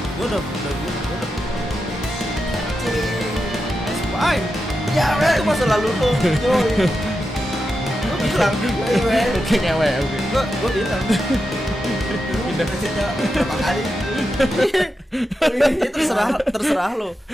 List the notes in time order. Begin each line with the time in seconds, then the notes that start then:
Already playing: F2 C3 F3 G#3 C4
0.05 F1 F2 C3 F3, kick, open hi-hat
0.22 D#2 F2 C3 F3, snare
0.30 kick
0.38 F1 F2 C3 F3, kick, open hi-hat
0.54 A#1 A#2 F3 A#3 D4, snare
0.71 A#1 A#2 F3 A#3, kick, open hi-hat
0.88 A#1 A#2 F3 A#3, snare
1.03 A#1 A#2 F3 A#3, kick, open hi-hat
1.22 A#2 F3 A#3, snare
1.38 A#1 A#2 F3 A#3, kick, snare
1.55 A#1 A#2 F3 A#3, snare
1.70 G#2 A#2 F3 A#3 D4, kick, snare
1.88 A#1 A#2 F3 A#3, snare
2.03 A#1 A#2 D3 F3 A#3 D4 F5, kick, crash
2.08 A#3
2.21 A#1, snare
2.37 A#1 D#5, kick, crash
2.53 A#1 A#2 D3 F3 A#3 D4, snare
2.59 D5
2.66 A#4 C5, crash
2.70 A#1, kick
2.86 A#1 D5, snare
2.95 kick
3.02 A#1, kick, crash
3.20 A#1 A#2 F3 A#3 C5, snare
3.35 A#1 A#2 D3 F3 A#3 D4 D5, kick, crash
3.40 A#3
3.53 A#1, snare
3.69 A#1 G5, kick, crash
3.85 A#1 A#2 D3 F3 A#3 D4 F5, snare
4.04 A#1, kick, crash
4.21 A#1, snare
4.29 kick
4.34 A#1 D#5, kick, crash
4.52 G#1 G#2 D#3 G#3 C4 D#4, snare
4.57 G#3
4.69 G#1 F5, kick, crash
4.88 G#1, snare
5.02 G#1 G#2 D#3 G#3 C4 D#4 D#5, kick, crash
5.21 G#1 D5, snare
5.33 G#1 C5, kick, crash
5.52 G#1 D5, snare
5.61 kick
5.70 G#1 G#2 D#3 G#3, kick, crash
5.85 G#1 G#2 D#3 G#3 C4 D#4 D#5, snare
5.90 G#3
6.02 G#1 F5, kick, crash
6.20 G#1, snare
6.35 G#1 G#2 D#3 G#3 C4 D#4 D#5, kick, crash
6.52 G#1 D#5, snare
6.70 G#1, kick, crash
6.88 G#1, snare
6.95 kick
7.02 G#1 G#2 D#3, kick, crash
7.07 G#3
7.21 B1, snare
7.35 C2 C3 G3 C4 D#4 G5, kick, crash
7.39 C4
7.53 C2, snare
7.68 C2 F5, kick, crash
7.86 C2 C3 G3 C4 D#4, snare
7.91 D#5
8.02 C2 D5, kick, crash
8.19 C2 D#5, snare
8.27 kick
8.35 C2, kick, crash
8.52 C2 G3 C4, snare
8.56 C3
8.69 C2 C3 G3 C4 D#4 G5, kick, crash
8.86 C2, snare
9.01 C2 F5, kick, crash
9.19 C2 C3 G3 C4 D#4, snare
9.24 D#5
9.34 C2 D5, kick, crash
9.51 C2 D#5, snare
9.60 kick
9.68 C2, kick, crash
9.84 C2 G3 C4, snare
9.88 C3
10.01 C2 C3 G3 C4 D#4 F5, kick, crash
10.19 C2, snare
10.35 C2 D#5, kick, crash
10.51 C2 C3 G3 C4 D#4, snare
10.57 D5
10.68 C2 C5, kick, crash
10.86 C2, snare
10.93 kick
11.01 C2 F5, kick, crash
11.17 C2 C3 G3 C4 D#5, snare
11.34 C2 C3 G3 C4 D#4, kick, crash
11.38 C4
11.52 C2, snare
11.67 C2, kick, crash
11.84 C2 C3 G3 C4 D#4, snare
12.01 C2, kick, snare
12.19 C2
12.34 C2, kick, snare
12.50 C2 C3 G3 C4, snare
12.67 C2 C3 G3 C4 D#4, kick, crash
12.84 C2 C3 G3 C4 D#5, snare
13.01 A#1 C3 G3 C4, kick, crash
13.16 A#2 C3 G3 C4 C5, snare
13.34 C2 C3 G3 C4 D#4, kick, crash
13.51 D#2 C3 G3 C4, snare
13.59 kick
13.67 C2 C3 G3 C4 F5, kick, crash
13.84 F2 C3 G3 C4 D#5, snare
14.01 C2 C3 G3 C4 D#4 C5, kick, crash
14.18 C2 C3 G3 C4, snare
14.34 A#1 C3 G3 C4, kick, crash
14.51 A#2 C3 G3 C4, snare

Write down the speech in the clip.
Gue udah udah bilang gue udah pernah ngewe. Cing it's fine. Ya itu masa lalu lo yoi. Gue bilang yoi man Oke, ngewe, oke. gue gue bilang. Lu udah cerita berapa kali gitu? Itu terserah terserah lo